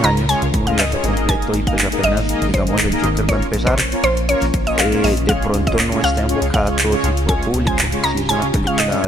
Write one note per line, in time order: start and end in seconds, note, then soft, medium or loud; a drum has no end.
0.00 0.35 C#2 loud
0.00 1.00 C#3 medium
0.00 1.00 C#4 medium
0.00 1.00 F4 medium
0.00 1.02 A#4 medium
0.00 closed hi-hat medium
0.04 0.13 A#5 medium
0.17 closed hi-hat medium
0.29 0.46 G#3 medium
0.29 0.46 C#4 medium
0.29 0.46 F4 medium
0.29 0.46 G#4 medium
0.29 0.46 C#5 medium
0.29 0.38 G#5 medium
0.29 closed hi-hat medium
0.42 0.52 C#2 medium
0.42 closed hi-hat medium
0.54 0.95 C#2 loud
0.54 kick loud
0.54 closed hi-hat medium
0.67 0.77 G#3 medium
0.67 0.78 C#4 medium
0.67 0.78 F4 medium
0.67 0.78 G#4 medium
0.67 0.78 D#5 medium
0.67 0.75 F5 medium
0.67 closed hi-hat medium
0.79 1.15 D#5 medium
0.79 clap loud
0.79 closed hi-hat loud
0.92 1.04 G#3 medium
0.92 1.04 C#4 medium
0.92 1.04 F4 medium
0.92 1.02 G#4 medium
0.92 1.04 C#5 medium
0.92 closed hi-hat medium
1.03 1.45 G#1 loud
1.03 3.27 G#3 medium
1.03 1.54 A#3 medium
1.03 5.25 A#3 medium
1.03 1.54 D#4 medium
1.03 3.27 D#4 medium
1.03 1.54 G#4 medium
1.03 1.54 A#4 medium
1.03 1.54 D#5 medium
1.03 closed hi-hat medium
1.17 closed hi-hat medium
1.29 1.45 G#5 loud
1.29 kick loud
1.29 closed hi-hat loud
1.42 closed hi-hat medium
1.54 1.95 G#1 loud
1.54 closed hi-hat medium
1.67 1.77 A#3 medium
1.67 1.78 D#4 medium
1.67 1.78 G#4 medium
1.67 1.78 A#4 medium
1.67 1.78 D#5 medium
1.67 1.75 F5 medium
1.67 kick medium
1.67 closed hi-hat medium
1.79 clap loud
1.79 closed hi-hat medium
1.92 2.08 A#3 medium
1.92 2.08 D#4 medium
1.92 2.08 G#4 medium
1.92 2.09 A#4 medium
1.92 2.09 D#5 medium
1.92 closed hi-hat medium
2.04 2.35 G#1 loud
2.04 2.40 D#5 medium
2.04 closed hi-hat medium
2.17 closed hi-hat medium
2.28 2.46 A#3 medium
2.28 2.46 D#4 medium
2.28 2.46 G#4 medium
2.28 2.46 A#4 medium
2.28 2.46 D#5 medium
2.28 closed hi-hat medium
2.42 2.52 G#1 medium
2.42 closed hi-hat medium
2.54 2.63 C5 medium
2.54 kick medium
2.54 closed hi-hat medium
2.67 2.78 A#3 medium
2.67 2.78 D#4 medium
2.67 2.78 G#4 medium
2.67 2.78 A#4 medium
2.67 2.78 D#5 medium
2.67 closed hi-hat medium
2.78 clap loud
2.78 closed hi-hat loud
2.92 3.08 A#3 medium
2.92 3.08 D#4 medium
2.92 3.08 G#4 medium
2.92 3.09 A#4 medium
2.92 3.09 D#5 loud
2.92 closed hi-hat medium
3.04 3.45 G#1 loud
3.04 closed hi-hat medium
3.17 closed hi-hat medium
3.29 3.46 A#3 medium
3.29 9.00 C#4 medium
3.29 3.46 C#4 medium
3.29 9.00 F4 loud
3.29 3.46 F4 medium
3.29 3.46 A#4 medium
3.29 3.38 C#5 loud
3.29 3.46 C#5 medium
3.29 kick loud
3.29 closed hi-hat loud
3.42 closed hi-hat soft
3.54 3.94 A#1 medium
3.54 closed hi-hat medium
3.67 3.78 A#3 medium
3.67 3.78 C#4 medium
3.67 3.78 F4 medium
3.67 3.78 A#4 medium
3.67 3.83 C5 medium
3.67 3.78 C#5 medium
3.67 kick medium
3.67 closed hi-hat medium
3.79 clap loud
3.79 closed hi-hat medium
3.92 4.08 A#3 medium
3.92 4.08 C#4 medium
3.92 4.08 F4 medium
3.92 4.09 A#4 medium
3.92 4.09 C#5 medium
3.92 closed hi-hat medium
4.04 4.35 A#1 loud
4.04 4.13 C5 medium
4.04 closed hi-hat medium
4.17 closed hi-hat medium
4.28 4.46 A#3 medium
4.28 4.46 C#4 medium
4.28 4.46 F4 medium
4.28 4.46 A#4 medium
4.28 4.38 C#5 medium
4.28 4.46 C#5 medium
4.28 closed hi-hat medium
4.42 4.52 A#1 medium
4.42 closed hi-hat medium
4.54 kick loud
4.54 closed hi-hat medium
4.67 4.78 A#3 medium
4.67 4.78 C#4 medium
4.67 4.78 F4 medium
4.67 4.78 A#4 medium
4.67 4.78 C#5 medium
4.67 4.75 D#5 medium
4.67 closed hi-hat medium
4.79 4.88 F5 medium
4.79 clap loud
4.79 closed hi-hat loud
4.92 5.08 A#3 medium
4.92 5.08 C#4 medium
4.92 5.08 F4 medium
4.92 5.09 A#4 medium
4.92 5.09 C#5 medium
4.92 closed hi-hat medium
5.04 5.45 A#1 loud
5.04 5.13 D#5 medium
5.04 open hi-hat medium
5.17 closed hi-hat medium
5.28 9.00 C#3 medium
5.28 5.46 G#3 medium
5.28 5.46 C#4 medium
5.28 5.46 F4 medium
5.28 5.46 G#4 medium
5.28 7.27 G#4 medium
5.28 5.46 C#5 medium
5.28 5.45 F5 loud
5.28 kick loud
5.28 closed hi-hat loud
5.42 closed hi-hat soft
5.54 5.95 C#2 medium
5.54 closed hi-hat medium
5.67 5.77 G#3 medium
5.67 5.78 C#4 medium
5.67 5.78 F4 medium
5.67 5.78 G#4 medium
5.67 5.78 C#5 medium
5.67 5.75 D#5 medium
5.67 kick loud
5.67 closed hi-hat medium
5.79 clap loud
5.79 closed hi-hat medium
5.92 6.08 G#3 medium
5.92 6.08 C#4 medium
5.92 6.09 F4 medium
5.92 6.09 G#4 medium
5.92 6.09 C#5 medium
5.92 closed hi-hat medium
6.04 6.35 C#2 loud
6.04 6.40 F5 medium
6.04 closed hi-hat medium
6.17 closed hi-hat medium
6.29 6.46 G#3 medium
6.29 6.46 C#4 medium
6.29 6.46 F4 medium
6.29 6.46 G#4 medium
6.29 6.46 C#5 medium
6.29 closed hi-hat medium
6.42 6.52 C#2 medium
6.42 closed hi-hat medium
6.54 6.95 C#2 loud
6.54 6.63 F5 medium
6.54 kick loud
6.54 closed hi-hat medium
6.67 6.78 G#3 medium
6.67 6.78 C#4 medium
6.67 6.78 F4 medium
6.67 6.78 G#4 medium
6.67 6.78 C#5 medium
6.67 closed hi-hat medium
6.79 clap loud
6.79 closed hi-hat loud
6.92 7.08 G#3 medium
6.92 7.09 C#4 medium
6.92 7.09 F4 medium
6.92 7.09 G#4 medium
6.92 7.09 C#5 loud
6.92 closed hi-hat medium
7.04 7.45 C#2 loud
7.04 closed hi-hat medium
7.17 closed hi-hat medium
7.29 7.46 G#3 medium
7.29 7.46 C#4 medium
7.29 7.46 F4 medium
7.29 9.02 G4 medium
7.29 7.46 G#4 medium
7.29 7.47 C#5 medium
7.29 7.38 G#5 loud
7.29 kick loud
7.29 closed hi-hat loud
7.43 closed hi-hat soft
7.54 7.95 C#2 loud
7.54 closed hi-hat medium
7.67 7.78 G#3 medium
7.67 7.78 C#4 medium
7.67 7.78 F4 medium
7.67 7.78 G#4 medium
7.67 7.78 C5 medium
7.67 7.83 G#5 medium
7.67 kick medium
7.67 closed hi-hat medium
7.79 clap loud
7.79 closed hi-hat medium
7.92 8.09 G#3 medium
7.92 8.09 C#4 medium
7.92 8.09 F4 medium
7.92 8.09 G#4 medium
7.92 8.09 C#5 medium
7.92 closed hi-hat medium
8.04 8.35 C#2 loud
8.04 8.12 A#5 medium
8.04 closed hi-hat medium
8.17 closed hi-hat medium
8.29 8.46 G#3 medium
8.29 8.46 C#4 medium
8.29 8.46 F4 medium
8.29 8.46 G#4 medium
8.29 8.47 C#5 medium
8.29 8.38 G#5 medium
8.29 closed hi-hat medium
8.42 8.52 C#2 medium
8.42 closed hi-hat medium
8.54 8.95 C#2 medium
8.54 kick loud
8.54 closed hi-hat medium
8.67 8.78 G#3 medium
8.67 8.78 C#4 medium
8.67 8.78 F4 medium
8.67 8.78 G#4 medium
8.67 8.78 C#5 medium
8.67 8.75 F5 medium
8.67 closed hi-hat medium
8.78 9.05 D#5 medium
8.78 clap loud
8.78 closed hi-hat loud
8.92 9.02 G#3 medium
8.92 9.04 C#4 medium
8.92 9.04 F4 medium
8.92 9.03 G#4 medium
8.92 9.04 C#5 medium
8.92 closed hi-hat medium